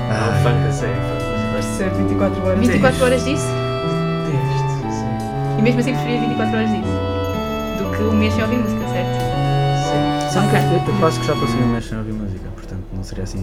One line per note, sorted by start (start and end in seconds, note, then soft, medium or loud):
0.00 0.25 B2 soft
0.00 0.28 B2 medium
0.00 0.79 D5 medium
0.00 0.81 F#5 medium
0.30 0.79 C#3 medium
0.30 0.76 C#3 soft
0.80 1.30 B2 medium
0.80 1.27 B2 soft
0.80 1.78 B3 soft
0.80 1.78 D4 soft
0.80 1.78 F#4 soft
0.80 1.83 B4 medium
0.80 1.81 E5 medium
1.31 1.81 A2 soft
1.31 1.78 A2 soft
1.81 2.31 G2 medium
1.81 2.28 G2 soft
1.81 2.79 B3 soft
1.81 2.79 D4 soft
1.81 2.81 F#4 medium
1.81 2.79 F#4 soft
1.81 2.81 D5 medium
2.32 2.81 F#2 medium
2.32 2.79 F#2 soft
2.81 3.34 E2 medium
2.81 3.29 E2 soft
2.81 4.78 G4 medium
2.81 4.30 E5 medium
3.32 3.78 B2 soft
3.32 3.82 B2 medium
3.83 4.32 E3 medium
3.83 4.29 E3 soft
3.83 4.29 B3 soft
3.83 4.79 E4 soft
3.83 4.79 G4 soft
4.32 4.84 C#3 medium
4.32 4.79 C#3 soft
4.32 4.84 A5 medium
4.82 5.32 A2 medium
4.82 5.29 A2 soft
4.82 5.80 C#4 soft
4.82 5.84 E4 medium
4.82 5.80 E4 soft
4.82 5.80 A4 soft
4.82 5.82 G5 medium
5.32 5.82 C#3 medium
5.32 5.80 C#3 soft
5.82 6.32 D3 medium
5.82 6.30 D3 medium
5.82 6.83 F#4 medium
5.82 6.82 F#5 medium
6.33 6.83 A2 medium
6.33 6.80 A2 soft
6.83 7.35 F#2 medium
6.83 7.30 F#2 soft
6.83 7.80 D4 soft
6.83 7.80 F#4 soft
6.83 7.80 A4 soft
6.83 7.35 B4 medium
6.83 7.86 E5 medium
7.33 7.82 D2 medium
7.33 7.80 D2 soft
7.33 7.84 A4 medium
7.83 8.34 F#2 medium
7.83 8.29 F#2 medium
7.83 8.79 D4 soft
7.83 8.79 F#4 soft
7.83 8.80 A4 soft
7.83 8.32 B4 medium
7.83 8.83 D5 medium
8.33 8.82 A2 medium
8.33 8.79 A2 medium
8.33 8.84 A4 medium
8.82 9.34 B2 medium
8.82 9.29 B2 medium
8.82 9.33 B4 medium
8.82 10.87 F#5 loud
9.32 9.82 C#3 medium
9.32 9.79 C#3 medium
9.32 9.84 C#5 medium
9.83 10.33 D3 medium
9.83 10.31 D3 medium
9.83 10.82 D4 soft
9.83 10.82 F#4 soft
9.83 10.83 B4 medium
9.83 10.34 D5 medium
10.34 10.84 C#3 medium
10.34 10.82 C#3 medium
10.34 11.79 F#4 medium
10.85 11.35 B2 medium
10.85 11.33 B2 medium
10.85 11.79 E4 soft
10.85 11.79 F#4 soft
10.85 11.79 A#4 soft
10.85 11.79 C#6 loud
11.36 11.79 A#2 medium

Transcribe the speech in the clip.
Ah, não funk yeah. a sério, funk brasileiro. Percebe 24 horas. 24 horas disso? Detesto, sim. E mesmo assim preferias 24 horas disso? Do que um mês sem ouvir música, certo? Sim. Sendo que Ok. eu, eu quase que já passei um mês sem ouvir música, portanto não seria assim